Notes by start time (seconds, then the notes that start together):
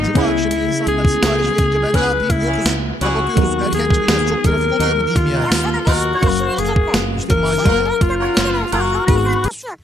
Already playing: B3 D#4 F#4 G#4
0.14 C#2 C#3 E3 B3 C#4 E4 G#4, kick, closed hi-hat
0.51 closed hi-hat
0.87 C#2 G#4, closed hi-hat
1.05 kick
1.23 C#2, snare, closed hi-hat, tambourine
1.58 C#2, kick, closed hi-hat
1.94 C#2 E3 C#4 G#4 B4, kick, closed hi-hat
2.30 C#2 E4, kick, closed hi-hat
2.47 E3 C#4 G#4
2.65 C#2, snare, closed hi-hat, tambourine
3.01 C#2 E3 C#4 F#4 G#4, closed hi-hat
3.36 D#2 D#3 F#3 B3 D#4 A#4, kick, closed hi-hat
3.72 D#2 G#4, closed hi-hat
3.90 kick
4.08 D#2, snare, closed hi-hat, tambourine
4.44 D#2 A#4, kick, closed hi-hat
4.79 D#2 F#3 D#4 A#4, closed hi-hat
5.16 D#2 F4, kick, closed hi-hat
5.33 F#3 D#4 A#4
5.51 D#2, snare, closed hi-hat, tambourine
5.87 D#2 F#3 D#4 F#4 A#4, kick, open hi-hat
6.21 F#1 F#3 C#4 A#4 F5, kick, closed hi-hat
6.58 F#1 G#4, closed hi-hat
6.76 kick
6.94 F#1, snare, closed hi-hat, tambourine
7.30 F#1 A#4, kick, closed hi-hat
7.65 F#1 F#3 F4 A#4, kick, closed hi-hat
8.01 F#1 F4, kick, closed hi-hat
8.19 F#3 F4 A#4
8.37 F#1, snare, closed hi-hat, tambourine
8.72 F#1 F#3 F#4 A#4 F5, closed hi-hat
9.07 G#1 G#2 B3 D#4 F#4 G#4, kick, closed hi-hat
9.44 G#1, closed hi-hat